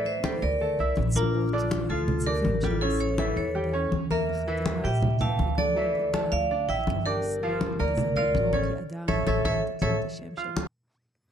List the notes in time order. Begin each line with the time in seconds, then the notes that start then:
Already playing: A2 E3 E4 E5
0.05 C5 E5, high conga
0.24 G3 G4 A4 C5 G5, high conga
0.42 D2 A#4 D5, high conga
0.60 A3 A4 A5, high conga
0.79 C2 E4 E5 E6, high conga
0.97 A#1, high conga
1.15 A#3 D4 F4 A#4 A#5, high conga
1.34 high conga
1.53 D3 D4 D5, high conga
1.71 high conga
1.89 D2 F3 F4 A4 F5, high conga
2.08 high conga, low conga
2.26 D4 G4 A#4 D5 D6, high conga
2.44 A1, high conga
2.63 G3 F4 G4 A4 G5, high conga
2.81 C#3 C#4 E4 A4 C#5, high conga
3.00 A4 C#5, high conga
3.18 E3 E4 A4 E5, high conga
3.36 E2 A4 C#5, high conga
3.55 G3 G4 G5, high conga
3.73 C#4 C#5 C#6, high conga
3.92 E2, high conga
4.11 A#3 A#4 E5 A#5, high conga
4.29 high conga
4.48 E3 E4 E5, high conga
4.66 high conga
4.84 A#2 G3 G4 E5 G5, high conga
5.02 high conga, low conga
5.21 E3 F5 G5 A5 E6, high conga, low conga
5.39 D2, high conga
5.58 D4 A4 D5 D6, high conga
5.76 E3 E4 E5, high conga
5.95 high conga
6.14 A3 A4 A5, high conga
6.32 D2 D5 F5, high conga
6.51 D4 D5 D6, high conga
6.68 A1 E4 E5 G5 E6, high conga
6.87 G1, high conga
7.05 D4 G4 A#4 D5 D6
7.24 high conga
7.43 F3 F4 F5, high conga
7.61 high conga
7.79 D2 A#3 A#4 D5 A#5, high conga
7.98 high conga, low conga
8.16 F4 A#4 D5 F5 F6, high conga, low conga
8.34 A1, high conga
8.53 C#4 A4 C#5 C#6, high conga
9.08 A1 A4 C#5 E5, high conga
9.27 A1 A4 C#5 E5, high conga
9.45 A1 A4 C#5 E5, high conga
9.82 A1 A4 C#5 E5, high conga
10.19 high conga
10.37 F4 F5 F6, high conga
10.57 high conga